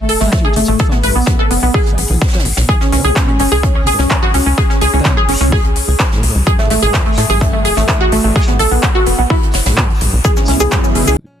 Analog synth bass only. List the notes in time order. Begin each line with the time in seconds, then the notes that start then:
Already playing: A1
0.09 E1
0.21 A1
0.56 A1
0.68 A1
1.03 B1
1.16 B1
1.51 F#1
1.63 B1
1.98 A1
2.10 B1
2.45 A1
2.57 B1
2.92 C#2
3.05 C#2
3.40 G#1
3.52 C#2
3.87 B1
3.99 C#2
4.34 C#2
4.46 C#2
4.81 C#2
4.93 C#2
5.29 G#1
5.41 C#2
5.76 B1
5.88 C#2
6.23 C#2
6.35 C#2
6.70 A1
6.82 A1
7.18 A2
7.30 A1
7.65 E1
7.77 A1
8.12 A1
8.24 A1
8.59 B1
8.71 B1
9.07 F#1
9.19 B1
9.54 F#1
9.66 B1
10.01 B1
10.13 B1
10.48 C#2
10.60 C#2
10.96 G#1
11.08 C#2